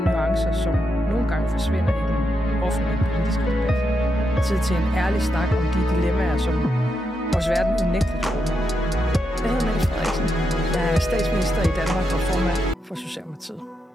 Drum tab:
HH |--------|--------|--------|--------|
CP |--------|--------|--------|--------|
BD |--------|--------|--------|--------|

HH |xxxxxxxx|xxxxxxxx|xxxxxxxx|
CP |----x---|----x---|----x---|
BD |o--o----|o--o----|o--o----|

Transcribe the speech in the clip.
nuancer, som nogle gange forsvinder i den offentlige politiske debat. Tid til en ærlig snak om de dilemmaer, som vores verden unægteligt rummer. Jeg hedder Mette Frederiksen. Jeg er statsminister i Danmark og formand for Socialdemokratiet.